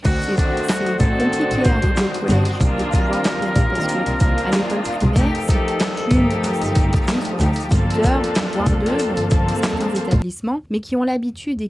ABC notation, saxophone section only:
X:1
M:4/4
L:1/8
Q:"Swing 16ths" 1/4=94
K:Dphr
V:1 name="Saxophone section"
[A,^Fc]6- [A,Fc] z | [G,FB]6- [G,FB] z | [E,CA]6- [E,CA] z | [F,DA]6- [F,DA] z |]